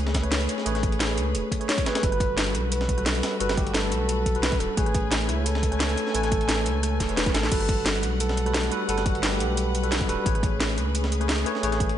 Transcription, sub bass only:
0.00 0.48 C#2 medium
0.66 1.19 A1 loud
1.18 1.36 C#2 medium
1.35 1.43 E1 medium
2.03 2.56 G1 loud
2.55 3.22 B1 medium
3.41 3.93 G1 loud
3.92 4.59 B1 medium
4.60 4.68 D1 medium
4.77 5.30 A1 loud
5.29 5.96 C#2 medium
6.15 6.67 A1 loud
6.66 7.00 C#2 medium
7.00 7.16 E1 loud
7.18 7.36 E1 medium
7.35 7.50 A1 loud
7.52 8.05 G1 loud
8.03 8.70 B1 medium
8.89 9.42 G1 loud
9.40 10.08 B1 medium
10.09 10.17 D1 medium
10.26 10.79 A1 loud
10.78 11.45 C#2 medium
11.63 11.97 A1 loud

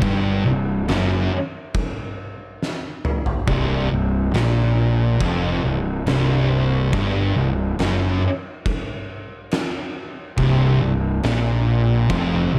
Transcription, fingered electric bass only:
0.02 0.43 G1 loud
0.46 0.86 C1 medium
0.89 1.29 F#1 loud
3.48 3.88 C1 loud
3.92 4.31 C1 medium
4.35 5.17 A#1 loud
5.21 5.61 F1 medium
5.64 6.04 C1 medium
6.07 6.89 C1 loud
6.93 7.33 G1 loud
7.36 7.76 C1 medium
7.79 8.19 F#1 loud
10.38 10.78 C1 loud
10.82 11.21 C1 medium
11.24 12.06 A#1 loud
12.10 12.50 F1 loud
12.54 12.59 C1 medium

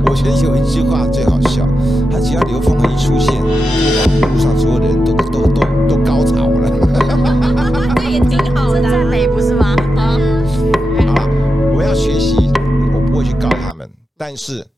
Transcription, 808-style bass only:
0.00 1.26 F#1 medium
1.28 2.65 F#1 medium
2.67 4.04 F#1 medium
4.06 5.43 F#1 medium
5.45 6.82 F#1 medium
6.83 8.20 F#1 medium
8.22 9.59 F#1 medium
9.61 10.98 F#1 medium
10.99 12.36 F#1 medium
12.38 13.71 F#1 medium

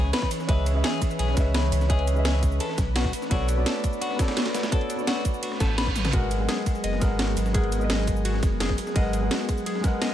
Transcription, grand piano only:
0.00 0.45 C#4 medium
0.00 0.46 G#4 medium
0.00 0.47 B4 medium
0.00 0.47 D#5 medium
0.00 0.48 E5 medium
0.47 0.72 C#4 medium
0.47 0.73 G#4 medium
0.47 0.73 B4 medium
0.47 0.73 D#5 medium
0.47 0.74 E5 loud
0.74 0.81 C#4 medium
0.74 0.81 G#4 medium
0.74 0.81 B4 medium
0.74 0.82 D#5 medium
0.74 0.82 E5 medium
1.34 1.86 C#4 medium
1.34 1.87 G#4 medium
1.34 1.88 B4 medium
1.38 1.88 D#5 medium
1.38 1.89 E5 loud
1.88 1.99 C#4 medium
1.88 2.00 G#4 medium
1.88 2.00 B4 medium
1.88 2.00 D#5 medium
1.88 2.01 E5 loud
2.13 2.58 C#4 medium
2.13 2.59 G#4 medium
2.13 2.59 B4 medium
2.18 2.60 D#5 medium
2.18 2.61 E5 medium
3.29 3.55 B3 medium
3.29 3.55 F#4 medium
3.29 3.55 A4 medium
3.29 3.56 C#5 medium
3.29 3.56 D5 loud
3.56 3.63 B3 medium
3.56 3.63 F#4 medium
3.56 3.64 A4 medium
3.56 3.64 C#5 medium
3.56 3.65 D5 medium
4.16 4.69 B3 medium
4.16 4.69 F#4 medium
4.16 4.70 A4 medium
4.21 4.71 C#5 medium
4.21 4.72 D5 loud
4.71 4.82 B3 medium
4.71 4.82 F#4 medium
4.71 4.82 A4 medium
4.71 4.83 C#5 medium
4.71 4.83 D5 loud
4.96 6.10 B3 medium
4.96 6.11 F#4 medium
4.96 6.11 A4 medium
5.00 6.12 C#5 medium
5.00 6.13 D5 medium
6.12 6.37 G#3 medium
6.12 6.37 G#4 medium
6.12 6.38 A#4 medium
6.12 6.38 B4 medium
6.12 6.39 F#5 loud
6.39 6.45 G#3 medium
6.39 6.46 G#4 medium
6.39 6.46 A#4 medium
6.39 6.47 B4 medium
6.39 6.47 F#5 medium
6.99 7.51 G#3 medium
6.99 7.52 G#4 medium
6.99 7.52 A#4 medium
7.03 7.53 B4 medium
7.03 7.54 F#5 loud
7.53 7.64 G#3 medium
7.53 7.64 G#4 medium
7.53 7.65 A#4 medium
7.53 7.65 B4 medium
7.53 7.65 F#5 medium
7.78 8.92 G#3 medium
7.78 8.93 G#4 medium
7.78 8.94 A#4 medium
7.83 8.94 B4 medium
7.83 8.95 D#5 medium
8.94 9.19 G#3 medium
8.94 9.20 G#4 medium
8.94 9.20 A#4 medium
8.94 9.20 B4 medium
8.94 9.21 F#5 loud
9.21 9.28 G#3 medium
9.21 9.28 G#4 medium
9.21 9.29 A#4 medium
9.21 9.29 B4 medium
9.21 9.29 F#5 medium
9.81 10.14 G#3 medium
9.81 10.14 G#4 medium
9.81 10.14 A#4 medium
9.85 10.14 B4 medium
9.85 10.14 F#5 loud

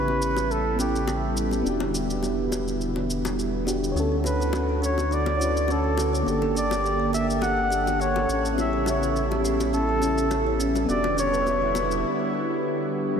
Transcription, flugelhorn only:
0.00 0.53 B4 loud
0.51 0.80 A4 medium
0.80 1.33 G4 medium
4.26 4.79 B4 medium
4.84 5.15 C#5 medium
5.13 5.73 D5 loud
5.71 6.15 A4 medium
6.58 7.11 D5 medium
7.14 7.27 E5 medium
7.43 8.02 F#5 loud
8.01 8.45 C#5 medium
8.60 8.86 E5 medium
8.90 9.42 C#5 medium
9.74 10.56 A4 loud
10.90 11.16 D5 loud
11.19 12.01 C#5 loud

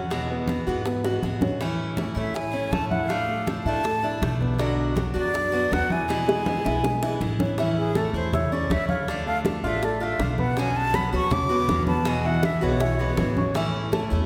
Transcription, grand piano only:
0.00 0.23 F#4 medium
0.00 0.24 F#5 medium
0.30 0.61 B3 medium
0.30 0.61 B4 medium
0.67 0.82 F#4 medium
0.67 0.82 F#5 medium
0.85 1.01 B3 medium
0.85 1.01 B4 medium
1.04 1.35 F#4 medium
1.04 1.35 F#5 medium
1.42 1.57 C#4 medium
1.42 1.57 C#5 medium
1.61 1.91 E3 medium
1.61 1.91 E4 medium
1.98 2.28 A3 medium
1.98 2.28 A4 medium
2.35 2.51 E4 medium
2.35 2.51 E5 medium
2.54 2.84 C#4 medium
2.54 2.84 C#5 medium
2.91 3.22 E4 medium
2.91 3.22 E5 medium
3.28 3.59 A3 medium
3.28 3.59 A4 medium
3.66 3.82 E4 medium
3.66 3.82 E5 medium
3.85 4.00 A3 medium
3.85 4.00 A4 medium
4.03 4.34 E4 medium
4.03 4.34 E5 medium
4.40 4.56 B3 medium
4.40 4.56 B4 medium
4.59 4.90 D3 medium
4.59 4.90 D4 medium
4.97 5.28 F#3 medium
4.97 5.28 F#4 medium
5.34 5.49 D4 medium
5.34 5.49 D5 medium
5.53 5.83 B3 medium
5.53 5.84 B4 medium
5.91 6.21 E4 medium
5.91 6.21 E5 medium
6.28 6.59 G#3 medium
6.28 6.59 G#4 medium
6.65 6.80 E4 medium
6.65 6.80 E5 medium
6.83 6.99 G#3 medium
6.83 6.99 G#4 medium
7.02 7.33 E4 medium
7.02 7.33 E5 medium
7.40 7.55 C#4 medium
7.40 7.55 C#5 medium
7.59 7.89 E3 medium
7.59 7.89 E4 medium
7.59 7.90 E5 medium
7.96 8.27 A3 medium
7.96 8.27 A4 medium
7.96 8.27 A5 medium
8.33 8.48 E4 medium
8.33 8.49 E5 medium
8.33 8.49 E6 medium
8.52 8.83 C#4 medium
8.52 8.83 C#5 medium
8.52 8.83 C#6 medium
8.89 9.20 F5 medium
8.89 9.20 F6 medium
9.26 9.57 A3 medium
9.26 9.57 A4 medium
9.26 9.57 A5 medium
9.64 9.79 F4 medium
9.64 9.79 F5 medium
9.64 9.79 F6 medium
9.82 9.98 A3 medium
9.82 9.98 A4 medium
9.82 9.98 A5 medium
10.01 10.31 F4 medium
10.01 10.32 F5 medium
10.01 10.32 F6 medium
10.39 10.54 B3 medium
10.39 10.54 B4 medium
10.39 10.54 B5 medium
10.57 10.88 C#4 medium
10.57 10.88 C#5 medium
10.94 11.25 F#3 medium
10.94 11.25 F#4 medium
10.94 11.25 F#5 medium
11.31 11.47 C#4 medium
11.31 11.47 C#5 medium
11.31 11.47 C#6 medium
11.50 11.81 B3 medium
11.50 11.81 B4 medium
11.50 11.81 B5 medium
11.87 12.18 B3 medium
11.87 12.18 B4 medium
11.87 12.18 B5 medium
12.25 12.55 E3 medium
12.25 12.56 E4 medium
12.25 12.56 E5 medium
12.62 12.78 B3 medium
12.62 12.78 B4 medium
12.62 12.78 B5 medium
12.81 12.96 E3 medium
12.81 12.96 E4 medium
12.81 12.96 E5 medium
12.99 13.30 B3 medium
12.99 13.30 B4 medium
12.99 13.31 B5 medium
13.37 13.52 C#4 medium
13.37 13.53 C#5 medium
13.37 13.53 C#6 medium
13.55 13.86 E3 medium
13.55 13.86 E4 medium
13.55 13.86 E5 medium
13.92 14.23 A3 medium
13.92 14.23 A4 medium
13.92 14.23 A5 medium

